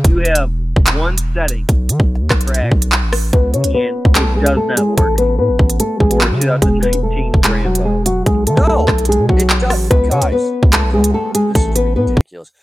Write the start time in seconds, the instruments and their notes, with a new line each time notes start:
0.04 808-style bass E1, kick, closed hi-hat
0.25 closed hi-hat
0.35 closed hi-hat
0.76 808-style bass E1, kick
0.87 clap, closed hi-hat
1.18 closed hi-hat
1.48 closed hi-hat
1.69 808-style bass B1, kick, closed hi-hat
1.89 808-style bass D#3, closed hi-hat
2.00 808-style bass B1, kick
2.20 808-style bass D#2
2.30 808-style bass B1, kick, cross-stick, clap
2.41 closed hi-hat
2.48 closed hi-hat
2.54 closed hi-hat
2.61 808-style bass B2
2.72 808-style bass B1, kick
2.82 closed hi-hat
2.92 clap
3.02 808-style bass A1
3.13 cross-stick, open hi-hat
3.33 808-style bass C#2, nylon-string guitar B3 B4, kick, closed hi-hat
3.54 808-style bass C#3, nylon-string guitar C#4 C#5, closed hi-hat
3.64 808-style bass C#2, closed hi-hat
3.74 nylon-string guitar B3 B4
4.05 808-style bass C#2, kick
4.15 nylon-string guitar A3 A4, clap, closed hi-hat
4.26 808-style bass B1
4.36 nylon-string guitar G#3 G#4
4.41 808-style bass C#2
4.46 closed hi-hat
4.57 nylon-string guitar A3 A4
4.77 nylon-string guitar G#3 G#4, closed hi-hat
4.98 808-style bass A1, nylon-string guitar A3 A4, kick, closed hi-hat
5.18 nylon-string guitar B3 B4, closed hi-hat
5.39 808-style bass A2, nylon-string guitar B3 B4
5.49 808-style bass A1
5.59 808-style bass A1, kick
5.70 closed hi-hat
5.80 nylon-string guitar A3 A4, closed hi-hat
6.00 808-style bass A1, nylon-string guitar G#3 G#4, kick
6.11 closed hi-hat
6.21 nylon-string guitar F#3 F#4, clap
6.31 808-style bass C#3
6.42 closed hi-hat
6.62 808-style bass E1, nylon-string guitar G#3 G#4, kick, closed hi-hat
6.83 nylon-string guitar B3 B4, closed hi-hat
6.93 closed hi-hat
7.03 nylon-string guitar A3 A4
7.34 808-style bass E1, kick
7.44 nylon-string guitar G#3 G#4, clap, closed hi-hat
7.65 nylon-string guitar F#3 F#4
7.75 closed hi-hat
7.85 nylon-string guitar G#3 G#4
8.06 nylon-string guitar F#3 F#4, closed hi-hat
8.26 808-style bass B1, nylon-string guitar G#3 G#4, kick, closed hi-hat
8.47 808-style bass D#3, nylon-string guitar A3 A4, closed hi-hat
8.57 808-style bass B1, kick
8.67 nylon-string guitar A3 A4
8.78 808-style bass D#2
8.88 808-style bass B1, kick, cross-stick, clap
8.98 closed hi-hat
9.05 nylon-string guitar G#4, closed hi-hat
9.10 nylon-string guitar G#3, closed hi-hat
9.19 808-style bass B2
9.29 808-style bass B1, nylon-string guitar F#3 F#4, kick
9.40 closed hi-hat
9.50 clap
9.60 808-style bass A1
9.70 cross-stick, open hi-hat
9.90 808-style bass C#2, nylon-string guitar B3 B4, kick, closed hi-hat
10.11 808-style bass C#3, nylon-string guitar C#4 C#5, closed hi-hat
10.22 808-style bass C#2, closed hi-hat
10.32 nylon-string guitar B3 B4
10.63 808-style bass C#2, kick
10.73 nylon-string guitar A3 A4, clap, closed hi-hat
10.83 808-style bass B1
10.94 nylon-string guitar G#3 G#4
10.99 808-style bass C#2
11.04 closed hi-hat
11.14 nylon-string guitar A3 A4
11.35 nylon-string guitar G#3 G#4, closed hi-hat
11.55 808-style bass A1, nylon-string guitar A3 A4, kick, closed hi-hat
11.76 nylon-string guitar B3 B4, closed hi-hat
11.96 808-style bass A2, nylon-string guitar B3 B4
12.06 808-style bass A1
12.17 808-style bass A1, kick